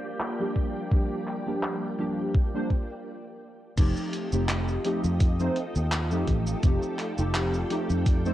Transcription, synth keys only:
0.39 0.88 F3 medium
0.39 0.88 G3 medium
0.39 0.88 A#3 medium
0.39 0.88 D4 medium
0.39 0.88 G4 medium
0.91 1.42 F3 medium
0.91 1.42 G3 medium
0.91 1.42 A#3 medium
0.91 1.42 D4 medium
0.91 1.43 G4 medium
1.46 1.95 F3 medium
1.46 1.95 G3 medium
1.46 1.95 A#3 medium
1.46 1.95 D4 medium
1.46 1.95 G4 medium
1.98 2.49 F3 medium
1.98 2.49 G3 medium
1.98 2.49 A#3 medium
1.98 2.50 D4 medium
1.98 2.50 G4 medium
2.53 2.71 F3 medium
2.53 2.71 G3 medium
2.53 2.71 A#3 medium
2.53 2.71 D4 medium
2.53 2.72 C5 loud
3.77 4.28 F3 medium
3.77 4.28 A3 medium
3.77 4.28 C4 medium
3.77 4.28 D#4 medium
3.77 4.28 G4 medium
4.32 4.80 F3 medium
4.32 4.81 A3 medium
4.32 4.81 C4 medium
4.32 4.81 D#4 medium
4.32 4.81 G4 medium
4.84 5.35 F3 medium
4.84 5.35 A3 medium
4.84 5.35 C4 medium
4.84 5.35 D#4 medium
4.84 5.36 G4 medium
5.39 5.56 F3 medium
5.39 5.57 A3 medium
5.39 5.57 C4 medium
5.39 5.57 D#4 medium
5.39 5.57 C5 loud
6.11 6.59 F3 medium
6.11 6.59 A3 medium
6.11 6.59 C4 medium
6.11 6.60 D#4 medium
6.11 6.60 G4 medium
6.62 7.13 F3 medium
6.62 7.13 A3 medium
6.62 7.14 C4 medium
6.62 7.14 D#4 medium
6.62 7.14 G4 medium
7.18 7.66 F3 medium
7.18 7.66 A3 medium
7.18 7.66 C4 medium
7.18 7.67 D#4 medium
7.18 7.67 G4 medium
7.70 8.21 F3 medium
7.70 8.21 A3 medium
7.70 8.21 C4 medium
7.70 8.21 D#4 medium
7.70 8.21 G4 loud
8.25 8.34 F3 medium
8.25 8.34 A3 medium
8.25 8.34 C4 medium
8.25 8.34 D#4 medium
8.25 8.34 C5 loud

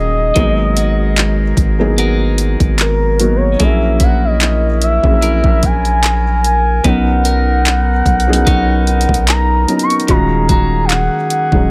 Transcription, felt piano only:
0.00 0.38 G#3 medium
0.00 0.38 C#4 medium
0.00 0.37 D#4 medium
0.00 0.37 F4 medium
0.00 0.37 G#4 medium
0.35 1.42 F#3 medium
0.35 1.42 A#3 medium
0.35 1.42 B3 medium
0.35 1.42 D#4 medium
0.35 1.43 G#4 loud
1.79 2.82 F#3 medium
1.79 2.83 A#3 medium
1.79 2.83 B3 medium
1.79 2.83 D#4 medium
1.79 2.83 G#4 loud
3.19 3.50 F#3 medium
3.19 3.50 A#3 medium
3.19 3.50 B3 medium
3.19 3.51 D#4 medium
3.19 3.51 F#4 medium
3.59 4.66 F#3 medium
3.59 3.67 A3 medium
3.59 4.66 C#4 medium
3.59 4.66 E4 medium
3.59 4.67 G#4 loud
3.66 4.69 A#3 medium
5.03 6.23 F#3 medium
5.03 6.23 A#3 medium
5.03 6.23 C#4 medium
5.03 6.24 E4 medium
5.03 6.24 G#4 medium
6.83 7.90 F#3 medium
6.83 7.90 B3 medium
6.83 7.91 C#4 medium
6.83 7.91 D#4 medium
6.83 7.91 A#4 loud
8.27 9.31 F#3 medium
8.27 9.31 B3 medium
8.27 9.32 C#4 medium
8.27 9.32 D#4 medium
8.27 9.32 G#4 medium
9.67 9.98 F#3 medium
9.67 9.99 B3 medium
9.67 9.99 C#4 medium
9.67 9.99 D#4 medium
9.67 10.00 A#4 medium
10.08 11.15 G#3 medium
10.08 11.15 C#4 medium
10.08 11.15 D#4 medium
10.08 11.15 F4 medium
10.08 11.16 F#4 loud
11.52 11.70 F#3 medium
11.52 11.70 G#3 medium
11.52 11.70 C#4 medium
11.52 11.70 D#4 medium
11.52 11.70 G#4 medium

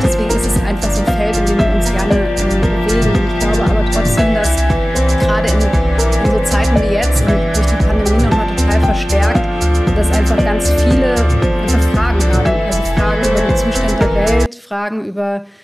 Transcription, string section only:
0.00 2.07 D4 medium
0.04 4.14 A#3 medium
0.04 8.28 G4 medium
2.11 4.16 E5 medium
4.18 8.28 E3 medium
4.18 14.46 C4 medium
4.18 12.42 D4 medium
8.32 14.46 A4 medium
12.46 14.46 E4 medium

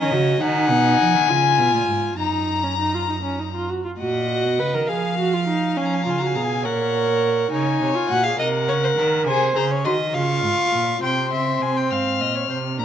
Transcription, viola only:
0.00 0.14 C#4 medium
0.12 0.41 F#4 medium
0.42 1.31 D#4 medium
1.29 2.17 F4 medium
2.18 2.65 D#4 medium
2.63 2.78 C#4 medium
2.79 2.96 D#4 medium
2.94 3.08 F4 medium
3.09 3.15 D#4 medium
3.23 3.41 C#4 medium
3.39 3.54 D#4 medium
3.54 3.70 F4 medium
3.69 3.84 F#4 medium
3.85 3.91 F4 medium
4.00 4.27 F#4 medium
4.29 4.61 F#4 medium
4.59 4.75 B4 medium
4.74 4.90 A#4 medium
4.89 5.18 G#4 medium
5.19 5.35 F#4 medium
5.33 5.47 F4 medium
5.47 5.78 D#4 medium
5.77 6.06 C#4 medium
6.06 6.22 F4 medium
6.21 6.37 F#4 medium
6.35 6.66 G#4 medium
6.64 7.50 A#4 medium
7.51 7.96 D#4 medium
7.95 8.12 F4 medium
8.10 8.24 F#4 medium
8.24 8.39 G#4 medium
8.39 9.29 A#4 medium
9.27 9.57 C5 medium
9.56 9.85 G#4 medium
9.85 9.93 F#4 medium
10.14 11.01 F4 medium
11.03 12.75 C4 medium
12.79 12.85 D4 medium

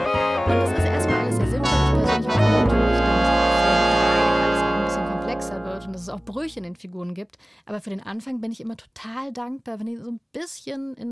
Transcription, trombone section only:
0.67 1.29 C3 medium
0.67 1.29 D#3 medium
0.67 1.29 A3 medium
1.60 1.90 F#3 medium
1.60 1.90 A3 medium
1.60 1.90 C#4 medium
2.04 2.13 D#3 medium
2.04 2.13 F#3 medium
2.04 2.13 B3 medium
2.24 2.35 D#3 medium
2.24 2.34 F#3 medium
2.24 2.35 B3 medium
2.35 2.61 F#3 medium
2.35 2.61 A3 medium
2.35 2.61 D#4 medium
2.65 5.93 A#2 loud
2.65 5.93 F3 loud
2.65 5.93 G#3 loud
2.65 5.93 C#4 loud

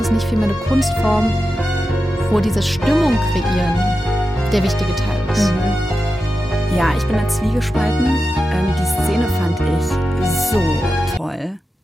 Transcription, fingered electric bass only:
0.04 0.55 F#1 medium
0.66 0.91 F#1 medium
0.97 1.22 F#1 medium
1.28 1.53 F#1 medium
1.59 1.84 F#1 medium
1.89 2.15 F#1 loud
2.20 2.45 F#1 loud
2.51 2.76 F#1 medium
2.82 3.07 G#1 loud
3.13 3.38 G#1 medium
3.44 3.69 G#1 loud
3.74 4.00 G#1 medium
4.05 4.31 G#1 medium
4.36 4.61 C2 medium
4.67 4.92 G#1 medium
4.98 5.23 G#1 medium
5.28 5.54 G#1 loud
5.59 5.85 G#1 medium
5.90 6.16 G#1 medium
6.21 6.46 G#1 medium
6.52 6.77 G#1 loud
6.82 7.08 C2 medium
7.13 7.39 G#1 medium
7.44 7.70 G#1 medium
7.75 8.00 D#2 loud
8.06 8.31 D#2 medium
8.37 8.62 D#2 loud
8.68 8.93 D#2 medium
8.98 9.24 D#2 medium
9.29 9.54 F#2 medium
9.59 9.85 D#2 loud
9.91 10.41 F#1 medium
10.52 10.78 F#1 medium
10.83 11.08 F#1 loud
11.14 11.17 F#1 medium

